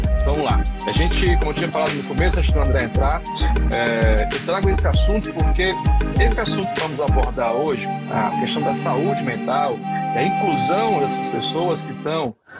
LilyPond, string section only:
\new Staff \with { instrumentName = "String section" } { \time 4/4 \key c \minor \tempo 4 = 98 << { <ees g g'>1~ | <ees g g'>1 | <c ees'>1 | <d g g'>1 |
<ees g c' g'>1 | } \\ { c'1 | bes1 | aes1 | bes1 |
r1 | } >> }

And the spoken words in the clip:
vamos lá. A gente, como eu tinha falado no começo, antes do André entrar, é, eu trago esse assunto porque esse assunto que vamos abordar hoje, a questão da saúde mental, a inclusão dessas pessoas que estão